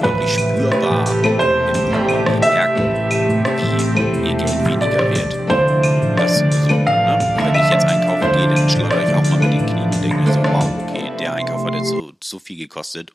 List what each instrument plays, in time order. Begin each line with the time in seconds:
0.02 fingered electric bass A1, analog synth pad C3 A3 G4, nylon-string guitar A3 C4 E4 G4, grand piano B4, kick, shaker
0.07 nylon-string guitar B4
0.22 shaker
0.38 open hi-hat, claves, shaker
0.56 fingered electric bass A2, shaker
0.72 cross-stick, shaker
0.90 fingered electric bass A1
1.06 open hi-hat, shaker
1.23 nylon-string guitar A3 C4 E4 G4 A4, claves, shaker
1.39 fingered electric bass E1, grand piano C5, shaker
1.74 kick, open hi-hat, shaker
1.90 fingered electric bass A1, nylon-string guitar A3 C4 E4 G4, shaker
1.95 nylon-string guitar D5
2.09 claves, shaker
2.26 fingered electric bass A1, cross-stick
2.42 grand piano E5, open hi-hat, shaker
2.61 shaker
2.75 fingered electric bass A1, nylon-string guitar A3 C4 E4 G4, analog synth pad C4, kick, shaker
2.79 nylon-string guitar B4
2.95 shaker
3.11 open hi-hat, claves, shaker
3.29 fingered electric bass A2, shaker
3.45 cross-stick, shaker
3.62 fingered electric bass A1
3.79 open hi-hat, shaker
3.94 nylon-string guitar A3 C4 E4 G4, kick, claves, shaker
3.99 nylon-string guitar A4
4.13 fingered electric bass E1, shaker
4.47 open hi-hat, shaker
4.65 fingered electric bass A1, shaker
4.81 grand piano D5, shaker
4.99 fingered electric bass A1, cross-stick
5.15 analog synth pad F3 D4 D5, kick, open hi-hat, shaker
5.34 shaker
5.47 fingered electric bass D2, nylon-string guitar A3 D4 E4 F4, grand piano C5, kick, shaker
5.52 nylon-string guitar C5
5.68 shaker
5.83 open hi-hat, claves, shaker
6.01 fingered electric bass A1, shaker
6.17 grand piano D5, cross-stick, shaker
6.36 fingered electric bass D2
6.52 open hi-hat, shaker
6.69 nylon-string guitar A3 C4 D4 F4 B4, claves, shaker
6.86 fingered electric bass A1, grand piano F5, shaker
7.20 kick, open hi-hat, shaker
7.36 fingered electric bass D2, nylon-string guitar A3 D4 E4 F4, shaker
7.40 nylon-string guitar E5
7.54 grand piano E5, claves, shaker
7.72 fingered electric bass D2, cross-stick
7.88 open hi-hat, shaker
8.07 shaker
8.20 fingered electric bass D2, nylon-string guitar A3 D4 E4 F4, grand piano C5, kick, shaker
8.25 nylon-string guitar C5
8.41 shaker
8.56 open hi-hat, claves, shaker
8.74 fingered electric bass A1, shaker
8.91 grand piano D5, cross-stick, shaker
9.08 fingered electric bass D2, shaker
9.24 open hi-hat, shaker
9.40 nylon-string guitar A3 D4 E4 F4, claves, shaker
9.45 nylon-string guitar B4
9.58 fingered electric bass A1, shaker
9.92 kick, open hi-hat, shaker
10.11 fingered electric bass D2, shaker
10.26 nylon-string guitar A3 D4 E4 F4 C5, shaker
10.44 fingered electric bass D2, nylon-string guitar A3 D4 E4 F4 D5, cross-stick, shaker
10.61 kick, open hi-hat, shaker
10.79 shaker
10.93 analog synth pad C3 A3 G4, nylon-string guitar A3 C4 E4 G4, synth texture C6
10.97 nylon-string guitar B3
11.13 shaker
11.29 shaker
11.47 shaker
11.64 shaker